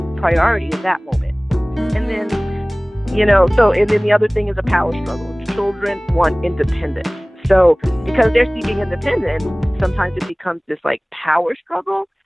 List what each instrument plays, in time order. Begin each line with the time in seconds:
Already playing: fingered electric bass D2, felt piano A3 C4 E4 F#4, nylon-string guitar A4
0.31 fingered electric bass D2, nylon-string guitar E4, kick
0.36 closed hi-hat
0.72 finger snap, snare, clap, closed hi-hat
1.12 fingered electric bass C2, kick, closed hi-hat
1.50 fingered electric bass B1, felt piano A3 C4 D#4 F#4, kick, closed hi-hat
1.76 nylon-string guitar D#4
1.90 nylon-string guitar D#4, kick, closed hi-hat
2.29 fingered electric bass F1, felt piano G3 A#3 D#4 G4, nylon-string guitar G4, finger snap, snare, clap, closed hi-hat
2.70 nylon-string guitar A4, closed hi-hat
2.94 fingered electric bass G#1
3.05 felt piano B3 C4, closed hi-hat
3.10 fingered electric bass A1, felt piano E4 G4
3.31 kick
3.48 fingered electric bass A1, nylon-string guitar A4, kick
3.53 closed hi-hat
3.74 closed hi-hat
3.88 fingered electric bass A2, finger snap, snare, clap, closed hi-hat
4.29 fingered electric bass A1, closed hi-hat
4.64 felt piano B3 C4, kick
4.68 fingered electric bass A1, felt piano E4 G4, closed hi-hat
4.92 nylon-string guitar D4
5.06 nylon-string guitar E4, closed hi-hat
5.46 nylon-string guitar G4, snare, clap, closed hi-hat
5.86 nylon-string guitar A4, closed hi-hat
6.09 fingered electric bass C2, kick
6.22 felt piano A3 C4, closed hi-hat
6.27 fingered electric bass D2, felt piano E4 F#4
6.64 fingered electric bass D2, nylon-string guitar E4, kick
6.69 closed hi-hat
7.04 snare, clap, closed hi-hat
7.45 fingered electric bass C2, kick, closed hi-hat
7.82 fingered electric bass B1, felt piano A3 C4 D#4 F#4, kick, closed hi-hat
8.08 nylon-string guitar D#4
8.22 nylon-string guitar D#4, kick, closed hi-hat
8.61 fingered electric bass F1, felt piano G3 A#3 D#4 F4, nylon-string guitar G4, snare, clap, closed hi-hat
8.71 felt piano G4
9.02 nylon-string guitar A4, closed hi-hat
9.26 fingered electric bass G1
9.38 felt piano F#3 A3, closed hi-hat
9.42 fingered electric bass E1, felt piano G3 D4 F#4
9.63 kick
9.80 fingered electric bass F#1, nylon-string guitar B4, kick
9.85 closed hi-hat
10.20 snare, clap, closed hi-hat